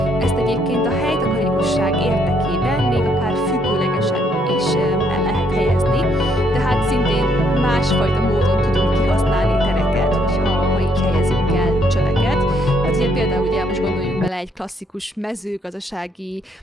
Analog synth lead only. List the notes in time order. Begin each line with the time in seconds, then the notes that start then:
Already playing: E5
0.22 A4
0.90 C#5
1.59 D5
1.93 E5
2.27 F#5
2.95 A4
3.63 C#5
4.32 B4
4.66 A4
5.68 C#5
6.36 A4
7.04 B4
7.38 C#5
8.41 C#5
9.09 E5
9.77 D5
10.11 C#5
11.14 A4
11.82 C#5
12.16 B4
12.84 A4